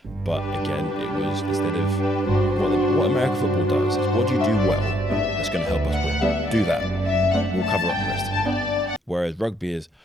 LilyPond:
<<
  \new Staff \with { instrumentName = "Violin section" } { \time 4/4 \key g \major \tempo 4 = 107 << { r1 | r2. c''8. e''16 | d''8 e''8 e''8. d''16 b'8 fis''8 e''8 d''8 | d''8 e''8 fis''8 a''8 g''8. a''16 d''8. fis''16 | } \\ { r8 b'4 b'4 b'4 b'8 | c''8 c''4 c''4 c''8 r8 c''8 | r1 | r1 | } >> }
  \new Staff \with { instrumentName = "Violin section" } { \time 4/4 \key g \major r8 g'4 g'4 g'4 g'8 | fis'8 fis'4 fis'4 fis'4 fis'8 | r4 <d' d''>4 r4 <d' d''>4 | r4 <d' d''>4 r4 <d' d''>4 | }
  \new Staff \with { instrumentName = "Viola section" } { \time 4/4 \key g \major r8 d'4 d'4 d'4 d'8 | d'8 d'4 d'4 d'4 d'8 | r4 <g b>4 r4 <g b>4 | r4 <a c'>4 r4 b4 | }
  \new Staff \with { instrumentName = "Cello section" } { \clef bass \time 4/4 \key g \major g,4 g,4 g,4 g,4 | g,4 g,4 g,4 g,4 | g,4 r4 d,4 r4 | fis,4 r4 g,4 r4 | }
  \new Staff \with { instrumentName = "Double bass section" } { \clef bass \time 4/4 \key g \major g,,4 r2. | g,,4 r2. | g,,4 r4 d,4 r4 | fis,,4 r4 g,,4 r4 | }
>>